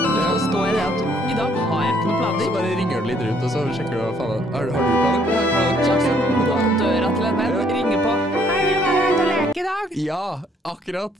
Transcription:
0.04 grand piano D2, cello F#3, viola C5, violin E6
0.22 grand piano A2
0.30 viola A4
0.39 grand piano C4
0.55 grand piano F#4, violin D6
0.72 grand piano A4
0.80 violin C6
0.89 grand piano C5
1.05 grand piano G2, cello D3, viola B4, violin G5
1.22 grand piano B3
1.39 grand piano G4 B4
1.55 grand piano A2, cello E3, viola C5, violin A5
1.72 grand piano E3
1.81 violin B5
1.88 grand piano A3
2.05 grand piano E4, viola E5, violin C6
2.22 grand piano C5
2.33 viola D5
2.40 grand piano A4
2.58 grand piano A2, cello F#3, viola C5, violin A5
2.77 grand piano F#3
2.85 violin F#5
2.94 grand piano F#4 C5
3.11 grand piano B1, cello E3, viola B4, violin F#5
3.30 grand piano B2
3.49 grand piano G3
3.66 grand piano E4, violin G5
3.85 grand piano B4
4.03 grand piano G4
4.20 grand piano B1, cello D#3
4.38 grand piano F#3
4.57 grand piano D#4 B4
4.74 grand piano E2, cello B3, viola G4, violin B4
5.01 grand piano G3
5.26 cello E4, grand piano E4 B4, viola A4, violin E5
5.52 grand piano B2, viola G4
5.78 cello D4, grand piano E4 B4, viola B4, violin D5
6.04 grand piano G3, cello C4, violin C5
6.29 grand piano F#2, cello B3, violin B4
6.54 grand piano A3, cello A3, violin A4
6.80 cello B3, grand piano D#4 D#5, viola D#4, violin B4
7.07 grand piano F#3
7.32 grand piano G2, viola E4
7.56 grand piano E4 B4, viola G4
7.82 grand piano G2, cello D4, viola B4, violin D5
8.08 grand piano G3
8.33 grand piano D4 B4, cello G4, viola A4, violin G5
8.60 grand piano D3, viola G4
8.85 grand piano D4 B4, cello F#4, viola B4, violin F#5
9.11 grand piano G3, cello E4, violin E5
9.35 grand piano A2, cello D4, viola A4, violin D5

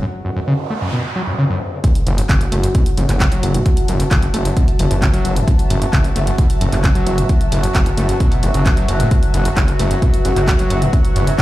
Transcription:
0.02 acid bass F#2, noise sweep
0.25 acid bass F#2
0.36 acid bass F#2
0.48 acid bass C#3
0.70 acid bass A3
0.82 acid bass F#2
0.93 acid bass B2
1.16 acid bass F#3
1.27 acid bass F#2
1.38 acid bass C#3
1.50 acid bass F#2
1.84 acid bass F#2, synth drone F#3 F#4, ambient pad F#4, kick, closed hi-hat
1.95 closed hi-hat
2.02 ambient pad B4
2.07 detuned saw bass F#1, acid bass F#2, open hi-hat
2.18 acid bass F#2, ambient pad E5 A5, closed hi-hat
2.29 detuned saw bass F#1, acid bass C#3, kick, clap, closed hi-hat
2.41 closed hi-hat
2.52 detuned saw bass F#1, acid bass A3, open hi-hat
2.63 acid bass F#2, closed hi-hat
2.75 acid bass B2, kick, closed hi-hat
2.86 closed hi-hat
2.97 detuned saw bass F#1, acid bass F#2, open hi-hat
3.09 detuned saw bass F#1, acid bass F#2, clap, closed hi-hat
3.20 acid bass C#3, kick, clap, closed hi-hat
3.32 acid bass F#3, closed hi-hat
3.43 detuned saw bass F#1, open hi-hat
3.54 acid bass G2, closed hi-hat
3.66 acid bass F#2, kick, closed hi-hat
3.77 closed hi-hat
3.88 detuned saw bass F#1, acid bass F#2, open hi-hat
4.00 acid bass F#2, closed hi-hat
4.11 detuned saw bass F#1, acid bass C#3, kick, clap, closed hi-hat
4.22 closed hi-hat
4.34 detuned saw bass F#1, acid bass A3, open hi-hat
4.45 acid bass F#2, closed hi-hat
4.57 acid bass B2, kick, closed hi-hat
4.68 open hi-hat
4.79 detuned saw bass F#1, acid bass F#2, open hi-hat
4.91 detuned saw bass F#1, acid bass F#2, closed hi-hat
5.02 acid bass C#3, kick, clap, closed hi-hat
5.14 acid bass F#3, closed hi-hat
5.25 detuned saw bass F#1, open hi-hat
5.36 acid bass G2, closed hi-hat
5.48 acid bass F#2, kick, closed hi-hat
5.59 closed hi-hat
5.70 detuned saw bass F#1, acid bass F#2, open hi-hat
5.82 acid bass F#2, closed hi-hat
5.93 detuned saw bass F#1, acid bass C#3, kick, clap, closed hi-hat
6.04 closed hi-hat
6.16 detuned saw bass F#1, acid bass A3, open hi-hat
6.27 acid bass F#2, closed hi-hat
6.38 acid bass B2, kick, closed hi-hat
6.50 closed hi-hat
6.61 detuned saw bass F#1, acid bass F#2, open hi-hat
6.72 detuned saw bass F#1, acid bass F#2, clap, closed hi-hat
6.84 acid bass C#3, kick, clap, closed hi-hat
6.95 acid bass F#3, closed hi-hat
7.07 detuned saw bass F#1, open hi-hat
7.18 acid bass G2, closed hi-hat
7.29 acid bass F#2, kick, closed hi-hat
7.41 closed hi-hat
7.52 detuned saw bass F#1, acid bass F#2, open hi-hat
7.63 acid bass F#2, closed hi-hat
7.75 detuned saw bass F#1, acid bass C#3, kick, clap, closed hi-hat
7.86 closed hi-hat
7.97 detuned saw bass F#1, acid bass A3, open hi-hat
8.09 acid bass F#2, closed hi-hat
8.20 acid bass B2, kick, closed hi-hat
8.32 open hi-hat
8.43 detuned saw bass F#1, acid bass F#2, open hi-hat
8.54 detuned saw bass F#1, acid bass C#3, closed hi-hat
8.66 acid bass F#2, kick, clap, closed hi-hat
8.77 acid bass F#3, closed hi-hat
8.88 detuned saw bass F#1, acid bass F#2, open hi-hat
9.00 acid bass A2, closed hi-hat
9.11 acid bass F#2, kick, closed hi-hat
9.23 closed hi-hat
9.34 detuned saw bass F#1, acid bass F#2, open hi-hat
9.45 acid bass F#2, ambient pad C#6, closed hi-hat
9.57 detuned saw bass F#1, acid bass C#3, kick, clap, closed hi-hat
9.68 closed hi-hat
9.79 detuned saw bass F#1, acid bass A3, open hi-hat
9.91 acid bass F#2, closed hi-hat
10.02 acid bass B2, kick, closed hi-hat
10.14 closed hi-hat
10.25 detuned saw bass F#1, acid bass F#2, open hi-hat
10.36 detuned saw bass F#1, acid bass F#2, clap, closed hi-hat
10.48 acid bass C#3, kick, clap, closed hi-hat
10.59 acid bass F#3, closed hi-hat
10.70 detuned saw bass F#1, open hi-hat
10.82 acid bass G2, closed hi-hat
10.93 acid bass F#2, kick, closed hi-hat
11.05 closed hi-hat
11.16 detuned saw bass F#1, acid bass F#2, open hi-hat
11.27 acid bass F#2, closed hi-hat
11.38 detuned saw bass F#1, acid bass C#3, kick, clap, closed hi-hat

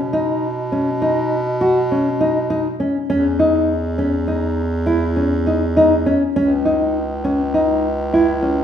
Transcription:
Already playing: bass clarinet B2
0.13 nylon-string guitar D#4
0.72 nylon-string guitar C#4
1.02 nylon-string guitar D#4
1.61 nylon-string guitar F#4
1.92 nylon-string guitar C#4
2.21 nylon-string guitar D#4
2.50 nylon-string guitar D#4
2.80 nylon-string guitar C#4
3.10 bass clarinet E2, nylon-string guitar C#4
3.39 nylon-string guitar D#4
3.98 nylon-string guitar C#4
4.28 nylon-string guitar D#4
4.86 nylon-string guitar E4
5.16 nylon-string guitar C#4
5.47 nylon-string guitar D#4
5.77 nylon-string guitar D#4
6.06 nylon-string guitar C#4
6.36 bass clarinet C#2, nylon-string guitar C#4
6.65 nylon-string guitar D#4
7.24 nylon-string guitar C#4
7.54 nylon-string guitar D#4
8.13 nylon-string guitar E4
8.42 nylon-string guitar C#4

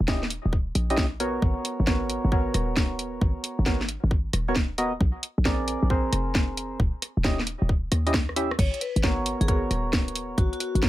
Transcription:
0.00 808-style bass D#1
0.08 synth stab C#4 E4 G4 D#5, kick, snare
0.23 snare
0.30 open hi-hat
0.45 808-style bass D#1
0.53 kick
0.75 808-style bass A#1, open hi-hat
0.90 synth stab C#4 E4 G4 D#5, open hi-hat
0.97 kick, snare
1.20 synth stab B3 F#4 A#4 C#5, open hi-hat
1.42 808-style bass G#1, kick
1.65 open hi-hat
1.80 808-style bass G#1
1.87 synth stab B3 F#4 A#4 C#5, kick, snare
2.10 open hi-hat
2.25 808-style bass G#1
2.32 synth stab B3 F#4 A#4 C#5, kick
2.54 808-style bass D#1, cross-stick, open hi-hat
2.77 kick, snare
2.99 open hi-hat
3.21 808-style bass G#1, kick
3.44 open hi-hat
3.59 808-style bass G#1
3.66 synth stab B3 F#4 A#4 C#5, kick, snare
3.81 snare
3.89 open hi-hat
4.04 808-style bass G#1
4.11 kick
4.33 808-style bass D#1, cross-stick, open hi-hat
4.48 synth stab B3 F#4 A#4 C#5
4.56 kick, snare
4.78 synth stab B3 F#4 A#4 D#5, open hi-hat
5.01 808-style bass A#1, kick
5.23 open hi-hat
5.38 808-style bass A#1
5.45 synth stab C4 G#4 A#4 D5, kick, snare
5.68 open hi-hat
5.83 808-style bass A#1
5.90 synth stab C4 G#4 A#4 C5, kick
6.13 808-style bass F1, cross-stick, open hi-hat
6.35 kick, snare
6.57 open hi-hat
6.80 808-style bass D#1, kick
7.02 cross-stick, open hi-hat
7.17 808-style bass D#1
7.24 synth stab C#4 E4 G4 D#5, kick, snare
7.39 snare
7.47 open hi-hat
7.62 808-style bass D#1
7.69 kick
7.92 808-style bass D#2, cross-stick, open hi-hat
8.06 synth stab C#4 E4 G4 D#5, open hi-hat
8.14 kick, cross-stick, snare
8.29 cross-stick
8.36 synth stab C#4 E4 G4 E5, open hi-hat
8.51 cross-stick
8.59 808-style bass G#1, vibraphone C#5, kick, closed hi-hat, crash
8.74 closed hi-hat
8.81 vibraphone B4, open hi-hat
8.96 808-style bass G#1, closed hi-hat
9.03 synth stab B3 F#4 A#4 C#5, kick, snare
9.26 open hi-hat
9.41 808-style bass G#1, vibraphone G#4, closed hi-hat
9.48 synth stab B3 F#4 A#4 C#5, kick, closed hi-hat
9.71 808-style bass D#1, cross-stick, open hi-hat
9.93 kick, snare
10.08 closed hi-hat
10.15 open hi-hat
10.38 808-style bass G#1, vibraphone F#4, kick, closed hi-hat
10.53 vibraphone F#4, closed hi-hat
10.60 vibraphone F#4, open hi-hat
10.75 808-style bass G#1, vibraphone F#4, closed hi-hat
10.83 synth stab B3 F#4 A#4 C#5, kick, snare

